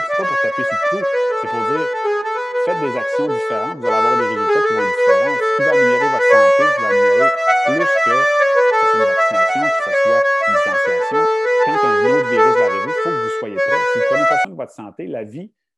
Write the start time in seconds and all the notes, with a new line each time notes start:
0.09 D5
0.22 C#5
0.51 C#5
0.70 E5
0.82 D5
1.02 C#5
1.13 B4
1.30 A4
1.45 A4
1.75 B4
1.93 A4
2.05 G#4
2.24 A4
2.35 B4
2.54 B4
2.67 A4
2.84 B4
2.97 C#5
3.13 B4
3.28 A4
3.83 B4
3.89 A4
4.19 B4
4.36 A4
4.48 G#4
4.64 A4
4.78 B4
4.97 B4
5.08 C#5
5.26 B4
5.40 A4
5.59 C#5
5.72 B4
6.01 A4
6.19 B4
6.31 C#5
6.60 D5
6.77 C#5
6.90 B4
7.20 E5
7.36 E5
7.47 F#5
7.66 D5
7.79 C#5 D5
7.96 E5
8.10 D5
8.40 C#5
8.56 B4
8.71 A4
9.00 C#5
9.18 E5
9.33 E5
9.48 F#5
9.62 E5
9.79 D5
9.93 C#5
10.23 C#5
10.42 E5
10.54 D5
10.73 C#5
10.85 B4
11.00 A4
11.13 A4
11.45 B4
11.59 A4
11.74 G#4
12.04 B4
12.23 B4
12.37 A4
12.55 B4
12.68 C#5
12.87 B4
12.97 A4
13.57 C#5
13.72 B4
14.00 C#5
14.13 E5
14.30 F#5